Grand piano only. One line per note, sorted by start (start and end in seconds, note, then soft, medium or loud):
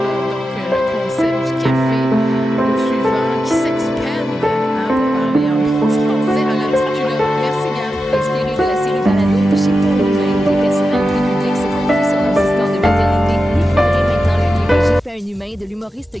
0.00 1.61 C3 medium
0.00 0.20 G3 soft
0.00 0.67 E4 soft
0.00 1.61 G4 soft
0.00 0.70 C5 soft
0.72 1.62 C5 soft
1.18 1.63 E4 soft
1.65 5.32 C3 medium
2.11 3.93 A3 soft
2.58 4.39 C4 soft
3.05 4.41 A4 soft
3.51 5.31 E4 soft
4.43 5.33 A4 medium
4.90 5.34 C4 soft
5.35 9.01 D3 medium
5.81 7.62 A3 soft
6.28 8.09 F#4 soft
6.73 8.11 C5 soft
7.19 9.01 A4 soft
8.13 9.03 C5 soft
8.59 9.04 F#4 soft
9.06 12.79 G2 medium
9.52 11.37 D3 soft
9.99 11.85 G3 soft
10.46 11.88 D4 soft
10.93 12.79 B3 soft
11.89 12.81 D4 soft
11.89 12.33 E5 medium
12.36 12.82 G3 soft
12.36 12.80 D5 medium
12.83 14.20 G3 soft
12.83 14.20 A3 soft
12.83 14.20 D4 soft
12.83 13.74 A4 medium
12.83 13.73 F5 medium
13.77 14.67 F4 medium
13.77 14.73 D5 medium
14.69 15.00 D4 medium
14.69 15.00 B4 medium